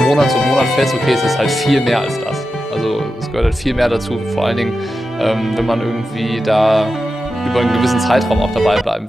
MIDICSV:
0, 0, Header, 1, 5, 480
1, 0, Start_track
1, 0, Key_signature, 1, "major"
1, 0, Tempo, 413223
1, 1174, Time_signature, 3, 2, 24, 8
1, 1670, Tempo, 438596
1, 4550, Tempo, 408163
1, 10124, End_track
2, 0, Start_track
2, 0, Title_t, "Violin"
2, 0, Program_c, 0, 40
2, 0, Note_on_c, 0, 81, 124
2, 221, Note_off_c, 0, 81, 0
2, 230, Note_on_c, 0, 79, 127
2, 683, Note_on_c, 0, 78, 127
2, 701, Note_off_c, 0, 79, 0
2, 919, Note_on_c, 0, 76, 113
2, 937, Note_off_c, 0, 78, 0
2, 1184, Note_on_c, 0, 79, 125
2, 1202, Note_off_c, 0, 76, 0
2, 1651, Note_off_c, 0, 79, 0
2, 1658, Note_on_c, 0, 78, 116
2, 2139, Note_on_c, 0, 76, 102
2, 2155, Note_off_c, 0, 78, 0
2, 2621, Note_on_c, 0, 74, 91
2, 2637, Note_off_c, 0, 76, 0
2, 3606, Note_off_c, 0, 74, 0
2, 4091, Note_on_c, 0, 71, 54
2, 4554, Note_on_c, 0, 74, 62
2, 4572, Note_off_c, 0, 71, 0
2, 6001, Note_on_c, 0, 71, 59
2, 6018, Note_off_c, 0, 74, 0
2, 6482, Note_off_c, 0, 71, 0
2, 6489, Note_on_c, 0, 74, 68
2, 7432, Note_off_c, 0, 74, 0
2, 7454, Note_on_c, 0, 81, 76
2, 7944, Note_on_c, 0, 78, 80
2, 7962, Note_off_c, 0, 81, 0
2, 8383, Note_off_c, 0, 78, 0
2, 8390, Note_on_c, 0, 76, 76
2, 8874, Note_on_c, 0, 74, 78
2, 8892, Note_off_c, 0, 76, 0
2, 9338, Note_off_c, 0, 74, 0
2, 9345, Note_on_c, 0, 78, 91
2, 10124, Note_off_c, 0, 78, 0
2, 10124, End_track
3, 0, Start_track
3, 0, Title_t, "Viola"
3, 0, Program_c, 1, 41
3, 0, Note_on_c, 1, 69, 100
3, 212, Note_off_c, 1, 69, 0
3, 230, Note_on_c, 1, 72, 100
3, 1158, Note_off_c, 1, 72, 0
3, 1181, Note_on_c, 1, 70, 101
3, 1660, Note_off_c, 1, 70, 0
3, 1667, Note_on_c, 1, 69, 81
3, 2130, Note_off_c, 1, 69, 0
3, 2140, Note_on_c, 1, 67, 82
3, 2628, Note_on_c, 1, 69, 74
3, 2645, Note_off_c, 1, 67, 0
3, 3853, Note_off_c, 1, 69, 0
3, 4082, Note_on_c, 1, 62, 64
3, 4545, Note_on_c, 1, 69, 73
3, 4562, Note_off_c, 1, 62, 0
3, 5038, Note_on_c, 1, 67, 65
3, 5056, Note_off_c, 1, 69, 0
3, 5514, Note_off_c, 1, 67, 0
3, 5521, Note_on_c, 1, 64, 85
3, 6483, Note_on_c, 1, 62, 72
3, 6500, Note_off_c, 1, 64, 0
3, 6963, Note_off_c, 1, 62, 0
3, 6971, Note_on_c, 1, 57, 75
3, 7444, Note_on_c, 1, 64, 87
3, 7462, Note_off_c, 1, 57, 0
3, 7931, Note_on_c, 1, 62, 76
3, 7949, Note_off_c, 1, 64, 0
3, 8378, Note_off_c, 1, 62, 0
3, 8385, Note_on_c, 1, 59, 109
3, 9361, Note_on_c, 1, 57, 85
3, 9379, Note_off_c, 1, 59, 0
3, 9825, Note_off_c, 1, 57, 0
3, 9832, Note_on_c, 1, 69, 115
3, 9926, Note_off_c, 1, 69, 0
3, 10065, Note_on_c, 1, 71, 100
3, 10124, Note_off_c, 1, 71, 0
3, 10124, End_track
4, 0, Start_track
4, 0, Title_t, "Violin"
4, 0, Program_c, 2, 40
4, 0, Note_on_c, 2, 64, 80
4, 92, Note_off_c, 2, 64, 0
4, 239, Note_on_c, 2, 64, 79
4, 330, Note_off_c, 2, 64, 0
4, 463, Note_on_c, 2, 64, 77
4, 556, Note_off_c, 2, 64, 0
4, 699, Note_on_c, 2, 64, 75
4, 792, Note_off_c, 2, 64, 0
4, 941, Note_on_c, 2, 64, 69
4, 1034, Note_off_c, 2, 64, 0
4, 1175, Note_on_c, 2, 64, 76
4, 1268, Note_off_c, 2, 64, 0
4, 1428, Note_on_c, 2, 64, 67
4, 1521, Note_off_c, 2, 64, 0
4, 1677, Note_on_c, 2, 64, 77
4, 1765, Note_off_c, 2, 64, 0
4, 1904, Note_on_c, 2, 64, 66
4, 1991, Note_off_c, 2, 64, 0
4, 2137, Note_on_c, 2, 64, 66
4, 2224, Note_off_c, 2, 64, 0
4, 2365, Note_on_c, 2, 64, 58
4, 2452, Note_off_c, 2, 64, 0
4, 2619, Note_on_c, 2, 67, 60
4, 2707, Note_off_c, 2, 67, 0
4, 2868, Note_on_c, 2, 67, 59
4, 2955, Note_off_c, 2, 67, 0
4, 3111, Note_on_c, 2, 67, 59
4, 3199, Note_off_c, 2, 67, 0
4, 3363, Note_on_c, 2, 67, 52
4, 3450, Note_off_c, 2, 67, 0
4, 3617, Note_on_c, 2, 66, 59
4, 3705, Note_off_c, 2, 66, 0
4, 3858, Note_on_c, 2, 66, 49
4, 3946, Note_off_c, 2, 66, 0
4, 4077, Note_on_c, 2, 79, 46
4, 6912, Note_off_c, 2, 79, 0
4, 6968, Note_on_c, 2, 78, 50
4, 8350, Note_off_c, 2, 78, 0
4, 8382, Note_on_c, 2, 81, 65
4, 9778, Note_off_c, 2, 81, 0
4, 9841, Note_on_c, 2, 83, 66
4, 9934, Note_off_c, 2, 83, 0
4, 10080, Note_on_c, 2, 83, 62
4, 10124, Note_off_c, 2, 83, 0
4, 10124, End_track
5, 0, Start_track
5, 0, Title_t, "Cello"
5, 0, Program_c, 3, 42
5, 230, Note_on_c, 3, 48, 97
5, 323, Note_off_c, 3, 48, 0
5, 467, Note_on_c, 3, 48, 82
5, 560, Note_off_c, 3, 48, 0
5, 704, Note_on_c, 3, 48, 90
5, 797, Note_off_c, 3, 48, 0
5, 940, Note_on_c, 3, 48, 86
5, 1033, Note_off_c, 3, 48, 0
5, 1176, Note_on_c, 3, 49, 89
5, 1269, Note_off_c, 3, 49, 0
5, 1428, Note_on_c, 3, 49, 80
5, 1521, Note_off_c, 3, 49, 0
5, 1673, Note_on_c, 3, 49, 85
5, 1760, Note_off_c, 3, 49, 0
5, 1902, Note_on_c, 3, 49, 79
5, 1989, Note_off_c, 3, 49, 0
5, 2139, Note_on_c, 3, 49, 80
5, 2227, Note_off_c, 3, 49, 0
5, 2374, Note_on_c, 3, 49, 71
5, 2461, Note_off_c, 3, 49, 0
5, 2622, Note_on_c, 3, 50, 67
5, 2709, Note_off_c, 3, 50, 0
5, 2867, Note_on_c, 3, 50, 61
5, 2955, Note_off_c, 3, 50, 0
5, 3116, Note_on_c, 3, 50, 66
5, 3203, Note_off_c, 3, 50, 0
5, 3367, Note_on_c, 3, 50, 64
5, 3455, Note_off_c, 3, 50, 0
5, 3611, Note_on_c, 3, 50, 72
5, 3699, Note_off_c, 3, 50, 0
5, 3848, Note_on_c, 3, 50, 59
5, 3935, Note_off_c, 3, 50, 0
5, 4089, Note_on_c, 3, 43, 54
5, 5475, Note_off_c, 3, 43, 0
5, 5526, Note_on_c, 3, 47, 56
5, 6939, Note_off_c, 3, 47, 0
5, 6963, Note_on_c, 3, 50, 60
5, 8366, Note_off_c, 3, 50, 0
5, 8386, Note_on_c, 3, 42, 70
5, 9798, Note_off_c, 3, 42, 0
5, 9816, Note_on_c, 3, 42, 79
5, 9910, Note_off_c, 3, 42, 0
5, 10059, Note_on_c, 3, 42, 72
5, 10124, Note_off_c, 3, 42, 0
5, 10124, End_track
0, 0, End_of_file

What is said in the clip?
Monat zu Monat fest, okay, es ist halt viel mehr als das. Also es gehört halt viel mehr dazu, vor allen Dingen, ähm, wenn man irgendwie da über einen gewissen Zeitraum auch dabei bleiben